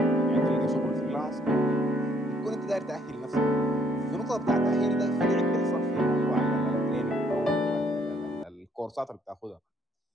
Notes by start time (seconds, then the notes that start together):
Already playing: E3 A3 B3
0.00 C4 D4 G4
0.35 D#3 A3 B3 C4 D4 G4
0.42 E3
1.46 D3 A3 B3 C#4 F#4
3.33 D3 A3 B3 C#4 A4
4.47 B2 E3 G#3 B3 D4 F#4
5.21 F3 A3 B3 D4 G4
5.96 D3 A3 B3 C#4 F#4
6.34 D3 A3 B3 C#4 A4
6.74 E4 C#5
7.11 G#4 E5
7.30 F#4 D5
7.46 E3 A3 D4 D5